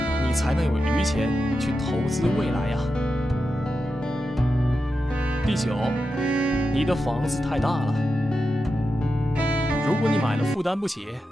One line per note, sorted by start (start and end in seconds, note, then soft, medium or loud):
0.00 0.42 D3 medium
0.00 2.22 F#3 soft
0.00 0.58 E4 loud
0.00 1.45 F#4 medium
0.07 1.10 D2 medium
0.07 2.22 D2 medium
0.43 2.22 D3 medium
0.80 1.13 D4 medium
1.14 2.22 A2 medium
1.14 2.18 D3 medium
1.14 1.54 C#4 medium
1.51 1.73 B3 medium
1.51 2.18 C#4 medium
1.71 1.91 A3 medium
1.87 2.59 F#3 medium
1.87 2.26 F#4 medium
2.21 3.25 B1 medium
2.21 2.58 B2 medium
2.21 2.57 D3 medium
2.21 4.41 A3 medium
2.25 2.95 B3 medium
2.25 4.02 D4 medium
2.58 4.72 D3 medium
2.95 3.65 B3 medium
3.30 4.33 F#2 medium
3.30 4.33 B2 medium
3.66 4.33 B3 medium
4.02 6.17 D4 medium
4.37 5.40 B1 medium
4.37 4.73 B2 medium
4.73 6.87 D3 medium
5.09 5.45 B3 medium
5.09 5.81 B3 medium
5.44 6.48 F#2 medium
5.44 6.47 B2 medium
5.44 5.77 A3 medium
5.78 5.97 A3 medium
5.82 6.48 B3 medium
5.96 6.14 B3 medium
6.15 6.83 C#4 loud
6.15 8.31 F#4 medium
6.50 7.54 A1 medium
6.50 6.87 A2 medium
6.88 9.00 D3 medium
7.24 7.95 C#4 medium
7.57 8.61 A2 medium
7.57 8.65 A2 medium
7.95 9.04 C#4 medium
8.31 8.62 F#4 medium
8.65 9.68 A1 medium
8.65 9.01 A2 medium
9.01 10.54 D3 medium
9.37 10.08 C#4 medium
9.37 9.71 E4 loud
9.70 10.54 A2 medium
9.70 10.04 D4 medium
10.04 10.54 C#4 medium
10.04 10.24 D4 medium
10.22 10.42 B3 medium
10.40 10.54 C#4 medium
10.40 10.54 F#4 medium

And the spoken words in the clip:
你才能有余钱去投资未来呀。第九，你的房子太大了。如果你买了负担不起